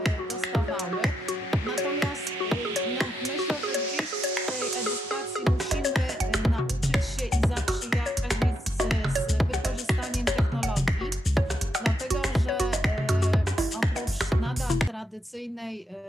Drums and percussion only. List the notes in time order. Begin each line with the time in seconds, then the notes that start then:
0.06 finger snap, kick
0.30 closed hi-hat
0.44 finger snap
0.55 kick
0.79 closed hi-hat
1.04 finger snap, kick
1.28 closed hi-hat
1.53 kick
1.78 closed hi-hat
2.02 finger snap, kick
2.27 closed hi-hat
2.51 kick
2.76 closed hi-hat
3.00 finger snap, kick
3.25 closed hi-hat
3.50 kick
3.74 closed hi-hat
3.99 finger snap, kick
4.24 closed hi-hat
4.37 finger snap
4.48 kick
4.73 closed hi-hat
5.47 kick
5.60 percussion blips, shaker
5.71 closed hi-hat, percussion blips
5.85 shaker
5.96 finger snap, kick
6.09 percussion blips, shaker
6.20 closed hi-hat
6.34 finger snap, percussion blips, shaker
6.45 kick
6.58 mid tom
6.69 closed hi-hat
6.83 mid tom, shaker
6.94 finger snap, kick
7.19 closed hi-hat
7.32 shaker
7.43 kick
7.57 percussion blips, shaker
7.68 closed hi-hat, percussion blips
7.81 shaker
7.92 finger snap, kick
8.06 shaker
8.17 closed hi-hat
8.31 finger snap, percussion blips, shaker
8.42 kick
8.66 closed hi-hat
8.80 percussion blips, shaker
8.91 finger snap, kick
9.04 mid tom, percussion blips
9.15 closed hi-hat
9.29 shaker
9.40 kick
9.54 percussion blips, shaker
9.65 closed hi-hat, percussion blips
9.78 shaker
9.89 finger snap, kick
10.03 percussion blips, shaker
10.14 closed hi-hat
10.27 finger snap, percussion blips, shaker
10.38 kick, percussion blips
10.52 mid tom
10.63 closed hi-hat
10.76 mid tom, shaker
10.88 finger snap, kick
11.12 closed hi-hat
11.26 shaker
11.37 kick
11.50 percussion blips, shaker
11.61 closed hi-hat
11.75 percussion blips, shaker
11.86 finger snap, kick
11.99 shaker
12.10 closed hi-hat
12.24 finger snap, percussion blips, shaker
12.35 kick
12.60 closed hi-hat
12.73 percussion blips, shaker
12.84 finger snap, kick
12.98 mid tom, percussion blips
13.09 closed hi-hat, percussion blips
13.22 shaker
13.33 kick
13.47 percussion blips, shaker
13.58 open hi-hat, percussion blips
13.71 shaker
13.83 finger snap, kick
13.96 percussion blips, shaker
14.07 open hi-hat
14.21 finger snap, percussion blips, shaker
14.32 kick
14.45 mid tom
14.56 open hi-hat
14.70 mid tom, shaker
14.81 finger snap, kick